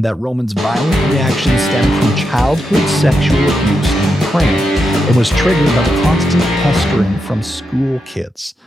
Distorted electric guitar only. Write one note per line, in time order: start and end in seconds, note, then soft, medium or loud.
0.91 1.08 G2 medium
0.91 1.08 D3 loud
0.91 1.10 G3 loud
1.09 1.24 G2 medium
1.09 1.24 D3 medium
1.47 1.83 G3 medium
1.47 1.83 D4 loud
1.47 1.84 G4 loud
1.81 2.00 G2 medium
1.81 2.01 D3 loud
1.81 2.01 G3 medium
2.02 2.17 G2 medium
2.02 2.17 D3 medium
2.73 2.92 G2 medium
2.73 2.92 D3 medium
2.73 2.93 G3 loud
2.94 3.08 G2 medium
2.94 3.08 D3 medium
3.12 3.26 G2 medium
3.12 3.27 D3 medium
3.31 3.48 F3 medium
3.31 3.49 C4 loud
3.31 3.49 F4 medium
3.49 3.66 C3 loud
3.49 3.67 G3 loud
3.49 3.67 C4 loud
3.68 3.82 G2 medium
3.68 3.82 D3 medium
3.84 4.02 G2 loud
3.84 4.03 D3 loud
3.84 4.03 G3 loud
4.05 4.18 G2 medium
4.05 4.19 D3 medium
4.41 4.76 G3 medium
4.41 4.77 D4 medium
4.41 4.77 G4 loud
4.78 4.95 G2 medium
4.78 4.95 D3 medium
4.78 4.96 G3 loud
4.96 5.10 G2 medium
4.96 5.10 D3 medium
5.33 5.67 A#2 loud
5.33 5.68 F3 loud
5.33 5.69 A#3 loud
5.68 5.85 C3 medium
5.68 5.86 G3 loud
5.68 5.86 C4 medium
5.85 6.03 G2 medium
5.85 6.04 D3 medium
5.85 6.05 G3 medium
6.04 6.40 F2 medium
6.04 6.40 C3 medium
6.04 6.41 F3 medium
6.40 6.76 A#2 loud
6.40 6.77 F3 medium
6.40 6.77 A#3 loud
6.77 6.91 G2 medium
6.77 6.92 D3 medium
6.77 6.92 G3 loud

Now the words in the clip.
that Roman's violent reaction stemmed from childhood sexual abuse in Ukraine. It was triggered by the constant pestering from school kids.